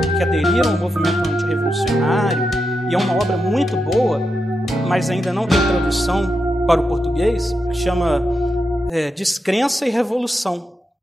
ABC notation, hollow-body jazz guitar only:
X:1
M:4/4
L:1/8
Q:"Swing" 1/4=81
K:Bbmix
V:1 name="Hollow-body jazz guitar"
z6 [E,B,C] z | z6 [^D,=A,^C] z | [A,DG]8 |]